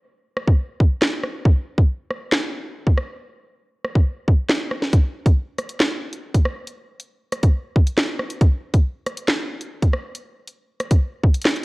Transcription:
0.37 cross-stick medium
0.48 kick loud
0.80 kick loud
1.02 snare loud
1.02 clap medium
1.24 cross-stick loud
1.45 kick loud
1.78 kick loud
2.11 cross-stick medium
2.32 snare loud
2.32 clap medium
2.87 kick loud
2.97 cross-stick loud
3.85 cross-stick medium
3.95 kick loud
4.28 kick loud
4.50 snare loud
4.50 clap medium
4.71 cross-stick loud
4.82 snare medium
4.93 kick loud
4.93 closed hi-hat medium
5.26 kick loud
5.26 closed hi-hat medium
5.58 cross-stick medium
5.58 closed hi-hat medium
5.69 closed hi-hat medium
5.80 snare loud
5.80 clap medium
6.13 closed hi-hat medium
6.34 kick medium
6.34 closed hi-hat medium
6.45 cross-stick loud
6.67 closed hi-hat medium
7.00 closed hi-hat medium
7.32 cross-stick medium
7.32 closed hi-hat medium
7.43 kick loud
7.43 closed hi-hat medium
7.76 kick loud
7.87 closed hi-hat medium
7.98 snare loud
7.98 clap medium
8.19 cross-stick loud
8.30 closed hi-hat medium
8.41 kick loud
8.41 closed hi-hat medium
8.74 kick loud
8.74 closed hi-hat medium
9.06 cross-stick medium
9.06 closed hi-hat medium
9.17 closed hi-hat medium
9.28 snare loud
9.28 clap medium
9.61 closed hi-hat medium
9.82 kick medium
9.82 closed hi-hat medium
9.93 cross-stick loud
10.15 closed hi-hat medium
10.48 closed hi-hat medium
10.80 cross-stick medium
10.80 closed hi-hat medium
10.91 kick loud
10.91 closed hi-hat medium
11.24 kick loud
11.34 closed hi-hat medium
11.42 snare loud
11.42 clap medium
11.42 closed hi-hat medium
11.49 closed hi-hat medium
11.56 closed hi-hat medium

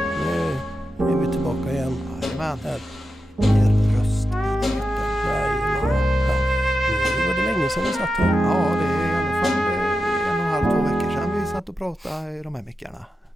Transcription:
0.00 0.96 E2 medium
0.00 1.00 G#3 soft
0.00 0.98 A#3 soft
0.00 0.99 C#4 soft
0.00 0.99 F4 soft
0.00 1.02 G#4 soft
0.00 0.99 C#5 medium
0.99 3.38 D#2 medium
0.99 3.41 F3 soft
0.99 3.39 A#3 soft
0.99 3.41 C4 soft
0.99 3.42 C#4 soft
0.99 3.42 G4 soft
0.99 brush sweep soft
2.22 brush sweep soft
2.22 snare soft
2.22 hi-hat pedal soft
3.38 5.78 G#1 medium
3.38 8.19 G#3 soft
3.38 5.80 A#3 soft
3.38 brush sweep soft
3.38 snare soft
3.43 8.22 C4 soft
3.43 8.25 D#4 soft
3.49 8.27 G5 soft
4.31 4.64 G4 medium
4.62 brush sweep soft
4.62 snare soft
4.62 hi-hat pedal soft
4.71 5.92 G#4 medium
5.82 7.80 C2 medium
5.82 8.23 A#3 soft
5.82 8.25 D4 soft
5.82 brush sweep soft
5.91 7.96 C5 medium
7.04 brush sweep soft
7.04 snare soft
7.04 hi-hat pedal medium
7.83 muted upright bass stroke soft
7.83 snare soft
7.95 8.34 A#4 medium
8.18 10.58 F2 medium
8.18 10.60 F3 medium
8.18 10.61 G#3 soft
8.24 10.63 C4 soft
8.24 10.64 D#4 soft
8.24 brush sweep soft
8.29 10.66 G5 medium
8.33 11.59 G#4 medium
9.43 brush sweep soft
9.43 snare soft
9.43 hi-hat pedal medium
10.61 11.59 E2 medium
10.61 11.59 E3 soft
10.61 11.59 G#3 soft
10.61 11.59 B3 soft
10.61 11.59 D4 soft
10.61 brush sweep soft
10.65 11.59 F#4 medium

